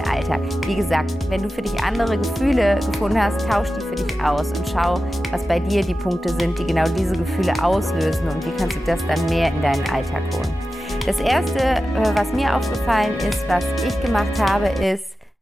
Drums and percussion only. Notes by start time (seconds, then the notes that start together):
0.05 kick, open hi-hat, shaker
0.22 finger snap, shaker
0.51 open hi-hat, shaker
0.63 finger snap, kick, open hi-hat, shaker
0.80 shaker
1.09 open hi-hat, shaker
1.21 kick, open hi-hat, shaker
1.38 shaker
1.50 open hi-hat
1.66 open hi-hat, shaker
1.78 finger snap, kick, open hi-hat, shaker
1.95 finger snap, shaker
2.07 open hi-hat
2.24 open hi-hat, shaker
2.36 kick, open hi-hat, shaker
2.53 finger snap, shaker
2.81 open hi-hat, shaker
2.94 finger snap, kick, open hi-hat, shaker
3.11 frame drum, shaker
3.39 open hi-hat, shaker
3.52 kick, open hi-hat, shaker
3.69 shaker
3.80 open hi-hat
3.97 open hi-hat, shaker
4.09 finger snap, kick, open hi-hat, shaker
4.27 shaker
4.38 open hi-hat
4.55 open hi-hat, shaker
4.67 kick, open hi-hat, shaker
4.84 finger snap, shaker
4.96 open hi-hat
5.13 open hi-hat, shaker
5.25 finger snap, kick, open hi-hat, shaker
5.42 shaker
5.70 open hi-hat, shaker
5.82 kick, open hi-hat, shaker
6.00 shaker
6.11 open hi-hat
6.28 open hi-hat, shaker
6.40 finger snap, kick, open hi-hat, shaker
6.56 finger snap, shaker
6.69 open hi-hat
6.86 open hi-hat, shaker
6.98 kick, open hi-hat, shaker
7.14 finger snap, shaker
7.43 open hi-hat, shaker
7.55 finger snap, kick, open hi-hat, shaker
7.73 frame drum, shaker
8.01 open hi-hat, shaker
8.13 kick, open hi-hat, shaker
8.30 shaker
8.42 open hi-hat
8.58 open hi-hat, shaker
8.71 finger snap, kick, open hi-hat, shaker
8.88 shaker
8.99 open hi-hat
9.16 open hi-hat, shaker
9.28 kick, open hi-hat, shaker
9.45 finger snap, shaker
9.74 open hi-hat, shaker
9.86 finger snap, kick, open hi-hat, shaker
10.03 shaker
10.31 open hi-hat, shaker
10.44 kick, open hi-hat, shaker
10.61 shaker
10.73 open hi-hat
10.89 open hi-hat, shaker
11.01 finger snap, kick, open hi-hat, shaker
11.18 finger snap, shaker
11.30 open hi-hat
11.47 open hi-hat, shaker
11.59 kick, open hi-hat, shaker
11.76 finger snap, shaker
12.05 open hi-hat, shaker
12.17 finger snap, kick, open hi-hat, shaker
12.34 frame drum, shaker
12.63 open hi-hat, shaker
12.75 kick, open hi-hat, shaker
12.92 shaker
13.03 open hi-hat
13.20 open hi-hat, shaker
13.32 finger snap, kick, open hi-hat, shaker
13.50 shaker
13.61 open hi-hat
13.78 open hi-hat, shaker
13.90 kick, open hi-hat, shaker
14.06 finger snap, shaker
14.19 open hi-hat
14.35 open hi-hat, shaker
14.47 finger snap, kick, open hi-hat, shaker
14.65 shaker
14.76 open hi-hat